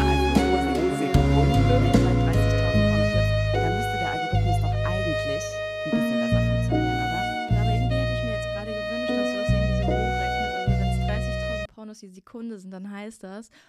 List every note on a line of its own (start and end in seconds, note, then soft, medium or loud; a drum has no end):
0.00 0.88 C#2 loud
0.00 1.10 C#3 medium
0.00 2.71 C#3 medium
0.00 1.13 F#4 medium
0.00 0.39 G#5 medium
0.35 1.12 C#4 medium
0.35 1.12 F#4 soft
0.35 1.12 A#4 medium
0.35 0.76 F#5 medium
0.35 snare medium
0.35 ride medium
0.75 2.31 F5 medium
0.75 ride soft
1.14 1.47 C#2 medium
1.14 2.70 C#3 medium
1.14 2.72 B3 medium
1.14 2.73 F4 medium
1.14 kick medium
1.14 ride medium
1.54 1.87 G#1 medium
1.54 ride soft
1.93 2.30 A#1 medium
1.93 2.71 C#4 soft
1.93 2.71 F4 soft
1.93 2.72 B4 medium
1.93 snare medium
1.93 ride medium
2.33 2.70 G#1 medium
2.33 3.56 D#5 loud
2.33 ride medium
2.73 3.06 G#1 medium
2.73 5.88 G#3 soft
3.14 4.13 G#1 medium
3.53 5.88 F#4 soft
3.53 5.88 G#4 soft
3.53 5.88 B4 soft
3.53 4.35 F#5 medium
4.33 5.91 G#1 medium
4.33 4.73 F5 medium
4.75 5.49 D#5 medium
5.53 6.68 D#5 medium
5.91 6.25 A#1 medium
5.91 9.05 A#3 medium
6.31 7.31 A#1 medium
6.71 9.05 D#4 soft
6.71 9.05 F#4 soft
6.71 9.06 D#5 soft
6.71 7.47 F#5 medium
7.50 9.09 A#1 medium
7.50 7.87 F5 medium
7.90 8.66 D#5 medium
8.69 9.84 D#5 medium
9.08 9.42 B1 medium
9.08 11.65 B3 medium
9.48 10.47 B1 medium
9.82 9.92 F5 medium
9.88 11.65 F#4 soft
9.88 11.65 B4 soft
9.88 11.65 D#5 soft
9.88 10.68 F#5 medium
10.67 11.65 B1 medium
10.67 11.10 F5 medium
11.08 11.65 D#5 medium